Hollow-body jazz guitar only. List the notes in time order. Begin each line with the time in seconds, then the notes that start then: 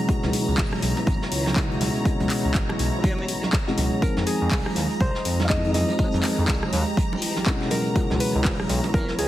4.02 A#4
4.27 G#4
5.01 C5
5.45 F5
5.50 D#5
5.74 D#5
7.71 A#4
8.20 B4
8.94 A#4
9.19 G#4